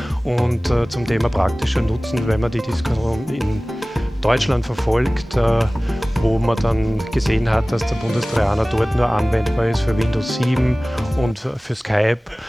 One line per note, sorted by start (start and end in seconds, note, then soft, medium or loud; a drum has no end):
0.00 0.21 D2 loud
0.00 0.12 D3 medium
0.00 3.92 D3 medium
0.00 0.12 A3 medium
0.00 0.12 C4 medium
0.00 3.92 C4 medium
0.00 0.12 F4 medium
0.00 3.92 F4 medium
0.10 kick medium
0.10 shaker medium
0.25 high conga medium
0.38 0.95 F2 medium
0.38 0.49 C5 medium
0.38 finger snap medium
0.38 cross-stick medium
0.38 shaker medium
0.51 shaker medium
0.65 0.81 D3 medium
0.65 0.81 A3 medium
0.65 0.81 C4 medium
0.65 0.81 F4 loud
0.65 0.77 A4 medium
0.65 finger snap medium
0.65 kick loud
0.65 cross-stick loud
0.65 low conga medium
0.65 shaker medium
0.93 1.24 C2 loud
0.93 1.04 G4 medium
0.93 shaker medium
1.07 1.45 D3 medium
1.07 1.45 A3 medium
1.07 1.45 C4 medium
1.07 1.45 F4 medium
1.07 high conga medium
1.07 shaker medium
1.20 finger snap medium
1.20 kick medium
1.20 cross-stick loud
1.20 shaker medium
1.35 1.56 D2 medium
1.35 high conga medium
1.48 1.73 D3 medium
1.48 1.74 A3 medium
1.48 1.74 C4 medium
1.48 1.74 F4 medium
1.48 1.59 G4 medium
1.48 shaker medium
1.62 1.77 C2 medium
1.62 finger snap medium
1.62 cross-stick medium
1.62 shaker medium
1.75 2.19 D2 loud
1.75 1.91 D3 medium
1.75 1.91 A3 medium
1.75 1.91 C4 medium
1.75 1.91 F4 loud
1.75 1.87 C5 loud
1.75 finger snap medium
1.75 kick loud
1.75 cross-stick medium
1.75 low conga medium
1.75 shaker medium
2.03 2.15 D5 medium
2.03 shaker soft
2.17 2.59 A1 medium
2.17 2.32 D3 medium
2.17 2.32 A3 medium
2.17 2.32 C4 medium
2.17 2.32 F4 medium
2.17 finger snap medium
2.17 cross-stick medium
2.17 high conga medium
2.17 shaker medium
2.31 kick medium
2.31 shaker medium
2.45 high conga medium
2.59 2.70 C5 medium
2.59 shaker medium
2.71 2.82 D2 medium
2.71 shaker medium
2.85 3.17 D2 loud
2.85 3.01 D3 medium
2.85 3.01 A3 medium
2.85 3.01 C4 medium
2.85 3.01 F4 loud
2.85 2.97 A4 medium
2.85 finger snap medium
2.85 kick loud
2.85 cross-stick medium
2.85 low conga medium
2.85 shaker medium
3.13 3.25 G4 medium
3.13 shaker medium
3.27 3.42 D3 medium
3.27 3.42 A3 medium
3.27 3.42 C4 medium
3.27 3.42 F4 medium
3.27 high conga medium
3.27 shaker medium
3.41 3.52 A4 medium
3.41 finger snap medium
3.41 kick medium
3.41 cross-stick medium
3.41 shaker medium
3.56 high conga medium
3.68 3.84 D3 medium
3.68 3.84 A3 medium
3.68 3.84 C4 medium
3.68 3.84 F4 medium
3.68 3.80 G4 medium
3.68 shaker medium
3.82 3.93 A4 medium
3.82 finger snap medium
3.82 cross-stick loud
3.82 shaker medium
3.96 4.62 G1 loud
3.96 4.11 D3 loud
3.96 4.11 G3 medium
3.96 8.32 G3 medium
3.96 4.11 A#3 medium
3.96 8.32 F4 medium
3.96 4.11 F4 loud
3.96 8.32 A#4 medium
3.96 4.07 A#4 medium
3.96 finger snap medium
3.96 kick loud
3.96 cross-stick medium
3.96 low conga medium
3.96 shaker medium
4.24 4.35 C5 medium
4.24 shaker soft
4.37 4.52 D3 medium
4.37 4.52 G3 medium
4.37 4.52 A#3 medium
4.37 4.52 F4 medium
4.37 finger snap medium
4.37 cross-stick medium
4.37 mid tom loud
4.37 high conga medium
4.37 shaker medium
4.51 kick medium
4.51 shaker medium
4.66 high conga medium
4.78 5.19 A#1 medium
4.78 4.90 A#4 medium
4.78 finger snap medium
4.78 cross-stick medium
4.78 shaker medium
4.92 shaker medium
5.06 5.21 D3 medium
5.06 5.21 G3 medium
5.06 5.22 A#3 medium
5.06 5.22 F4 loud
5.06 5.17 A4 medium
5.06 finger snap medium
5.06 kick loud
5.06 cross-stick medium
5.06 low conga medium
5.06 shaker medium
5.33 5.65 G1 medium
5.33 5.45 G4 medium
5.33 mid tom medium
5.33 shaker medium
5.48 5.85 D3 medium
5.48 5.85 G3 medium
5.48 5.85 A#3 medium
5.48 5.86 F4 medium
5.48 high conga medium
5.48 shaker medium
5.61 finger snap medium
5.61 kick medium
5.61 cross-stick loud
5.61 shaker medium
5.75 5.96 A1 medium
5.75 high conga medium
5.88 6.14 D3 medium
5.88 6.14 G3 medium
5.88 6.14 A#3 medium
5.88 6.14 F4 medium
5.88 6.00 G4 medium
5.88 shaker medium
6.02 6.13 F1 medium
6.02 finger snap medium
6.02 cross-stick loud
6.02 shaker medium
6.16 6.47 G1 loud
6.16 6.31 D3 medium
6.16 6.31 G3 medium
6.16 6.32 A#3 medium
6.16 6.32 F4 loud
6.16 6.27 A#4 loud
6.16 finger snap medium
6.16 kick loud
6.16 cross-stick medium
6.16 low conga medium
6.16 shaker medium
6.44 6.55 C5 medium
6.44 shaker soft
6.57 6.99 F1 medium
6.57 6.72 D3 medium
6.57 6.72 G3 medium
6.57 6.72 A#3 medium
6.57 6.72 F4 medium
6.57 finger snap medium
6.57 cross-stick medium
6.57 mid tom loud
6.57 high conga medium
6.57 shaker medium
6.71 kick medium
6.71 shaker medium
6.86 high conga medium
6.99 7.10 A#4 medium
6.99 low conga medium
6.99 shaker medium
7.12 7.27 A1 medium
7.12 shaker medium
7.26 7.57 G1 loud
7.26 7.41 D3 medium
7.26 7.41 G3 medium
7.26 7.42 A#3 medium
7.26 7.42 F4 loud
7.26 7.38 G4 medium
7.26 finger snap medium
7.26 kick loud
7.26 cross-stick loud
7.26 reverse cymbal medium
7.26 low conga medium
7.26 shaker medium
7.53 7.65 A4 medium
7.53 kick medium
7.53 mid tom medium
7.53 shaker medium
7.68 8.05 D3 medium
7.68 8.05 G3 medium
7.68 8.06 A#3 medium
7.68 8.06 F4 medium
7.68 high conga medium
7.68 shaker medium
7.81 8.11 F4 loud
7.81 7.93 A#4 medium
7.81 finger snap medium
7.81 kick loud
7.81 cross-stick medium
7.81 shaker medium
7.96 high conga medium
8.08 8.34 D3 medium
8.08 8.34 G3 medium
8.08 8.34 A#3 medium
8.08 8.38 D4 medium
8.08 8.34 F4 medium
8.08 8.20 C5 medium
8.08 shaker medium
8.23 8.34 A#4 medium
8.23 finger snap medium
8.23 cross-stick loud
8.23 shaker medium
8.36 9.15 D2 loud
8.36 8.52 D3 loud
8.36 11.31 D3 medium
8.36 8.52 A3 medium
8.36 11.31 C4 medium
8.36 8.52 C4 medium
8.36 11.31 F4 medium
8.36 8.52 F4 loud
8.36 8.64 F4 loud
8.36 8.48 C5 loud
8.36 finger snap medium
8.36 kick loud
8.36 cross-stick loud
8.36 crash loud
8.36 impact medium
8.36 low conga medium
8.36 shaker medium
8.64 9.15 G4 loud
8.64 8.75 D5 medium
8.64 shaker soft
8.77 8.92 D3 medium
8.77 8.92 A3 medium
8.77 8.92 C4 medium
8.77 8.93 F4 medium
8.77 finger snap medium
8.77 cross-stick medium
8.77 mid tom loud
8.77 high conga medium
8.77 shaker medium
8.91 kick medium
8.91 shaker medium
9.06 high conga medium
9.19 9.50 C2 medium
9.19 9.76 F4 loud
9.19 9.30 C5 medium
9.19 finger snap medium
9.19 cross-stick medium
9.19 high conga medium
9.19 shaker medium
9.32 shaker medium
9.46 9.62 D3 loud
9.46 9.62 A3 medium
9.46 9.62 C4 medium
9.46 9.62 F4 loud
9.46 9.58 A4 medium
9.46 finger snap medium
9.46 kick loud
9.46 cross-stick loud
9.46 low conga medium
9.46 shaker medium
9.74 10.05 A1 medium
9.74 10.01 D4 medium
9.74 9.85 G4 medium
9.74 mid tom medium
9.74 shaker medium
9.88 10.26 D3 medium
9.88 10.26 A3 medium
9.88 10.26 C4 medium
9.88 10.26 F4 medium
9.88 high conga medium
9.88 shaker medium
10.01 10.31 D4 medium
10.01 finger snap medium
10.01 kick loud
10.01 cross-stick loud
10.01 shaker medium
10.16 high conga medium
10.29 10.54 D3 medium
10.29 10.54 A3 medium
10.29 10.54 C4 medium
10.29 10.57 C4 medium
10.29 10.55 F4 medium
10.29 10.40 G4 medium
10.29 shaker medium
10.43 finger snap medium
10.43 cross-stick loud
10.43 shaker medium
10.56 11.31 D2 loud
10.56 10.72 D3 loud
10.56 10.72 A3 medium
10.56 10.72 C4 medium
10.56 10.86 D4 loud
10.56 10.72 F4 loud
10.56 10.68 C5 loud
10.56 finger snap medium
10.56 kick loud
10.56 cross-stick loud
10.56 low conga medium
10.56 shaker medium
10.84 11.31 C4 medium
10.84 10.95 D5 medium
10.84 shaker soft
10.98 11.13 D3 medium
10.98 11.13 A3 medium
10.98 11.13 C4 medium
10.98 11.13 F4 medium
10.98 finger snap medium
10.98 cross-stick medium
10.98 mid tom loud
10.98 high conga medium
10.98 shaker medium
11.11 kick medium
11.11 shaker medium
11.26 high conga medium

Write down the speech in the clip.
und zum Thema praktischer Nutzen, wenn man die Diskussion in Deutschland verfolgt wo man dann gesehen hat, dass der Bundestrojaner dort nur anwendbar ist für Windows 7 und für Skype,